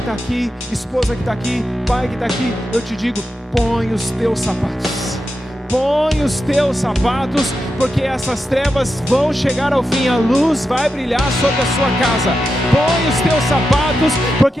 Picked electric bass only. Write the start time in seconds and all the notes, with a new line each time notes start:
Already playing: B1
1.02 B1
3.57 B1
6.12 B1
8.65 B1
11.18 B1
11.60 B1
12.03 B1
12.87 B1
13.29 B1
13.73 B1
14.15 B1